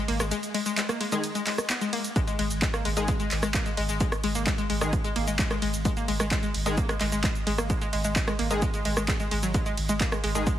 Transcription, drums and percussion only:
0.08 open hi-hat, ride
0.20 cross-stick, closed hi-hat, shaker
0.31 closed hi-hat, ride, shaker
0.43 closed hi-hat, shaker
0.54 open hi-hat, ride
0.66 closed hi-hat, shaker
0.78 clap, closed hi-hat, ride, shaker
0.89 cross-stick, closed hi-hat, shaker
1.01 open hi-hat, ride
1.12 closed hi-hat, shaker
1.24 closed hi-hat, ride, shaker
1.35 closed hi-hat, shaker
1.47 clap, open hi-hat, ride
1.58 cross-stick, closed hi-hat, shaker
1.70 clap, closed hi-hat, ride, shaker
1.81 closed hi-hat, shaker
1.93 open hi-hat, ride
2.04 closed hi-hat, shaker
2.16 kick, closed hi-hat, ride, shaker
2.28 closed hi-hat, shaker
2.39 open hi-hat, ride
2.51 closed hi-hat, shaker
2.62 kick, clap, closed hi-hat, ride, shaker
2.74 cross-stick, closed hi-hat, shaker
2.85 open hi-hat, ride
2.97 closed hi-hat, shaker
3.08 kick, closed hi-hat, ride, shaker
3.20 closed hi-hat, shaker
3.31 clap, open hi-hat, ride
3.43 cross-stick, closed hi-hat, shaker
3.54 kick, clap, closed hi-hat, ride, shaker
3.66 closed hi-hat, shaker
3.77 open hi-hat, ride
3.89 closed hi-hat, shaker
4.00 kick, closed hi-hat, ride, shaker
4.12 cross-stick, closed hi-hat, shaker
4.24 open hi-hat, ride
4.35 closed hi-hat, shaker
4.47 kick, clap, closed hi-hat, ride, shaker
4.58 closed hi-hat, shaker
4.70 open hi-hat, ride
4.81 cross-stick, closed hi-hat, shaker
4.93 kick, closed hi-hat, ride, shaker
5.05 closed hi-hat, shaker
5.16 open hi-hat, ride
5.28 closed hi-hat, shaker
5.39 kick, clap, closed hi-hat, shaker
5.51 cross-stick, closed hi-hat, shaker
5.62 open hi-hat, ride
5.74 closed hi-hat, shaker
5.85 kick, closed hi-hat, ride, shaker
5.97 closed hi-hat, shaker
6.08 open hi-hat, ride
6.20 cross-stick, closed hi-hat, shaker
6.31 kick, clap, closed hi-hat, ride, shaker
6.43 closed hi-hat, shaker
6.54 open hi-hat, ride
6.66 closed hi-hat, shaker
6.78 kick, closed hi-hat, ride, shaker
6.89 cross-stick, closed hi-hat, shaker
7.01 clap, open hi-hat, ride
7.12 closed hi-hat, shaker
7.24 kick, clap, closed hi-hat, ride, shaker
7.35 closed hi-hat, shaker
7.47 open hi-hat, ride
7.58 cross-stick, closed hi-hat, shaker
7.70 kick, closed hi-hat, ride, shaker
7.81 closed hi-hat, shaker
7.93 open hi-hat, ride
8.04 closed hi-hat, shaker
8.16 kick, clap, closed hi-hat, ride, shaker
8.28 cross-stick, closed hi-hat, shaker
8.39 open hi-hat, ride
8.51 closed hi-hat, shaker
8.62 kick, closed hi-hat, ride, shaker
8.74 closed hi-hat, shaker
8.85 open hi-hat, ride
8.97 cross-stick, closed hi-hat, shaker
9.08 kick, clap, closed hi-hat, ride, shaker
9.20 closed hi-hat, shaker
9.31 open hi-hat, ride
9.43 closed hi-hat, shaker
9.54 kick, closed hi-hat, ride, shaker
9.66 closed hi-hat, shaker
9.77 open hi-hat, ride
9.89 closed hi-hat, shaker
10.01 kick, clap, closed hi-hat, ride, shaker
10.12 cross-stick, closed hi-hat, shaker
10.24 open hi-hat, ride
10.35 closed hi-hat, shaker
10.47 kick, closed hi-hat, ride, shaker

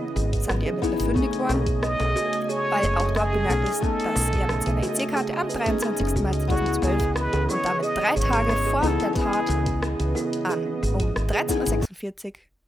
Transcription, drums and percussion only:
0.17 shaker
0.33 kick, closed hi-hat, shaker
0.49 cross-stick, shaker
0.83 kick, shaker
1.00 closed hi-hat, shaker
1.16 kick, shaker
1.33 closed hi-hat, shaker
1.49 high bongo, shaker
1.66 kick, closed hi-hat, shaker
1.83 cross-stick, shaker
2.00 closed hi-hat, high bongo, shaker
2.16 high bongo, shaker
2.33 closed hi-hat, shaker
2.50 shaker
2.83 shaker
2.99 closed hi-hat, high bongo, shaker
3.16 cross-stick, shaker
3.50 shaker
3.66 closed hi-hat, shaker
3.83 kick, shaker
4.00 closed hi-hat, shaker
4.16 high bongo, shaker
4.33 kick, closed hi-hat, shaker
4.49 cross-stick, shaker
4.66 closed hi-hat, shaker
4.83 high bongo, shaker
5.00 closed hi-hat, shaker
5.17 shaker
5.50 shaker
5.66 kick, closed hi-hat, shaker
5.82 cross-stick, shaker
6.00 closed hi-hat
6.16 kick, shaker
6.33 closed hi-hat, shaker
6.49 kick, shaker
6.66 closed hi-hat, shaker
6.82 high bongo, shaker
7.00 kick, closed hi-hat, shaker
7.16 cross-stick, shaker
7.33 closed hi-hat, high bongo, shaker
7.49 high bongo, shaker
7.66 closed hi-hat, shaker
7.83 shaker
8.17 shaker
8.33 closed hi-hat, high bongo, shaker
8.49 cross-stick, shaker
8.83 shaker
9.00 closed hi-hat, shaker
9.16 kick, shaker
9.33 closed hi-hat, shaker
9.49 high bongo, shaker
9.66 kick, closed hi-hat, shaker
9.82 cross-stick, shaker
10.00 closed hi-hat, shaker
10.15 high bongo, shaker
10.33 closed hi-hat, shaker
10.50 shaker
10.83 shaker
11.00 kick, closed hi-hat, shaker
11.16 cross-stick, shaker
11.49 kick, shaker
11.66 closed hi-hat, shaker

